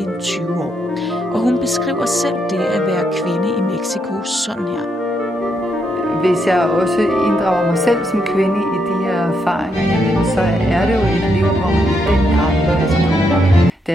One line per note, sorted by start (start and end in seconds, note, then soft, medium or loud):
0.00 1.92 F3 soft
0.00 0.66 D4 soft
0.06 0.59 F3 soft
0.06 0.16 A4 medium
0.28 0.37 G4 medium
0.47 0.53 F4 medium
0.47 0.55 D5 soft
0.47 0.59 F5 soft
0.59 0.70 D#4 medium
0.68 1.22 A2 medium
0.68 1.93 D#4 soft
0.68 0.88 F4 medium
0.88 1.11 D#4 medium
1.09 1.20 F4 medium
1.09 1.18 D#5 soft
1.09 1.21 F5 soft
1.21 1.29 G4 medium
1.29 1.85 A2 medium
1.29 1.93 F4 medium
1.73 1.81 D#5 medium
1.73 1.84 F5 medium
1.94 2.55 A#2 soft
1.94 2.55 F3 medium
1.94 2.55 D4 medium
1.94 2.17 G4 medium
1.94 2.54 D5 medium
1.94 2.54 F5 medium
2.15 2.36 F4 medium
2.36 2.59 D5 medium
2.58 3.23 D#3 medium
2.58 2.90 G3 soft
2.58 3.23 D#4 medium
2.58 2.78 C5 medium
2.58 3.23 D#5 medium
2.58 2.90 G5 soft
2.78 2.88 A#4 medium
2.90 3.23 A3 soft
2.90 3.23 A5 soft
3.00 3.05 A4 medium
3.11 3.21 G4 soft
3.22 3.88 F3 soft
3.22 3.88 A#3 soft
3.22 3.89 D4 soft
3.22 3.88 A#4 medium
3.22 3.88 D5 soft
3.22 3.88 A#5 soft
3.89 4.33 F3 soft
3.89 4.34 A3 soft
3.89 4.34 C4 soft
3.89 3.99 C5 soft
3.89 4.34 A5 soft
4.12 4.32 A4 soft
4.33 4.55 F5 soft
4.55 5.79 A#2 medium
4.55 5.78 A#3 medium
4.55 5.78 D4 medium
4.55 4.78 F4 medium
4.55 5.79 D5 soft
4.55 7.04 F5 soft
4.77 5.00 D4 medium
4.99 5.18 A#4 medium
5.19 5.29 A4 medium
5.41 5.50 G4 medium
5.61 5.75 F4 medium
5.73 5.84 D#4 medium
5.82 7.05 A2 medium
5.82 7.05 C4 medium
5.82 7.68 D#4 medium
5.82 6.03 F4 medium
5.82 7.68 D#5 soft
6.03 6.27 D#4 medium
6.25 6.37 F4 medium
6.36 6.45 G4 medium
6.45 7.07 F4 medium
7.08 7.70 C3 medium
7.08 7.68 A3 medium
7.08 7.28 G4 medium
7.08 7.71 A5 medium
7.29 7.38 D#4 medium
7.50 7.71 C5 medium
7.71 8.39 D3 medium
7.71 8.34 F#3 medium
7.71 9.47 D4 medium
7.71 7.95 A#4 medium
7.71 9.47 D5 medium
7.71 8.38 F#5 soft
7.94 8.14 A4 medium
8.15 8.26 G4 medium
8.28 8.32 F#4 medium
8.37 9.02 G3 medium
8.37 9.47 A#3 medium
8.37 9.49 G4 medium
8.37 9.49 A#5 soft
9.05 9.15 A#3 medium
9.28 9.38 G3 soft
9.50 9.72 D#4 medium
9.72 9.93 G1 medium
9.72 9.93 G2 medium
9.72 10.33 A#3 soft
9.72 10.33 A#3 medium
9.72 10.33 D4 medium
9.72 9.93 G4 medium
9.72 10.33 A#4 medium
9.72 10.33 G5 soft
9.94 10.02 A1 soft
9.94 10.03 A2 soft
9.94 10.16 A4 medium
10.15 10.24 A#1 medium
10.15 10.23 A#2 medium
10.15 10.23 G3 soft
10.15 10.23 D4 medium
10.15 10.26 A#4 medium
10.15 10.23 D5 soft
10.15 10.26 A#5 medium
10.26 10.31 C5 medium
10.37 10.58 A1 medium
10.37 10.58 A2 medium
10.37 11.01 F#3 medium
10.37 11.01 C4 medium
10.37 11.00 A4 soft
10.37 10.45 B4 medium
10.37 11.00 F#5 soft
10.58 10.66 C2 medium
10.58 10.67 C3 medium
10.58 10.67 A4 medium
10.79 10.88 B1 medium
10.79 10.87 B2 medium
10.79 10.87 F#3 medium
10.79 10.87 C4 medium
10.79 10.90 G4 medium
10.79 10.87 F#5 soft
10.79 10.90 A5 medium
10.91 11.01 F#4 medium
11.00 11.09 A#1 medium
11.00 11.09 A#2 medium
11.00 12.24 G3 soft
11.00 12.24 G3 medium
11.00 12.85 D4 medium
11.00 11.22 G4 medium
11.00 11.63 G4 soft
11.00 11.64 A#5 soft
11.21 11.42 G1 medium
11.21 11.43 G2 medium
11.21 11.43 D4 medium
11.42 11.64 D#2 medium
11.42 11.50 G3 medium
11.42 11.50 D4 medium
11.42 11.47 D#4 medium
11.42 11.50 D5 medium
11.42 11.53 A#5 medium
11.54 11.59 F4 medium
11.64 11.85 D2 medium
11.64 11.85 G4 medium
11.64 12.89 A#4 medium
11.64 12.26 A#5 medium
11.85 12.06 D#2 medium
11.85 12.05 F4 medium
12.05 12.26 C2 medium
12.05 12.13 G3 medium
12.05 12.14 D4 medium
12.05 12.27 D#4 medium
12.05 12.13 D5 medium
12.05 12.15 A#5 medium
12.26 12.34 D2 medium
12.26 12.35 D2 medium
12.26 12.89 F3 medium
12.26 13.49 A3 medium
12.26 12.47 D4 medium
12.26 12.88 F5 medium
12.46 12.67 D#2 medium
12.46 12.68 D#4 medium
12.67 12.88 F1 medium
12.67 12.89 F2 medium
12.67 12.75 F3 medium
12.67 12.75 D4 medium
12.67 12.71 F4 medium
12.67 12.75 F5 medium
12.67 12.77 A5 medium
12.79 12.83 G4 medium
12.88 13.09 E1 medium
12.88 13.09 E2 medium
12.88 13.51 G3 medium
12.88 13.50 C#4 medium
12.88 13.09 F#4 medium
12.88 13.51 B4 medium
12.88 13.51 G5 medium
13.09 13.30 G1 medium
13.09 13.30 G2 medium
13.09 13.30 E4 medium
13.30 13.51 F#1 medium
13.30 13.51 F#2 medium
13.30 13.37 G3 medium
13.30 13.38 C#4 medium
13.30 13.40 D4 medium
13.30 13.38 E5 medium
13.30 13.40 G5 medium
13.41 13.51 C#4 medium
13.50 13.70 F1 medium
13.50 13.70 F2 medium
13.50 13.70 F3 medium
13.50 13.70 D4 medium
13.50 13.60 F4 loud
13.50 13.70 A4 medium
13.50 13.70 A5 medium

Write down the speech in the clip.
end 20 år. Og hun beskriver selv det at være kvinde i Mexico sådan her. Hvis jeg også inddrager mig selv som kvinde i de her erfaringer, jamen så er det jo et liv, hvor man i den grad passer på. Det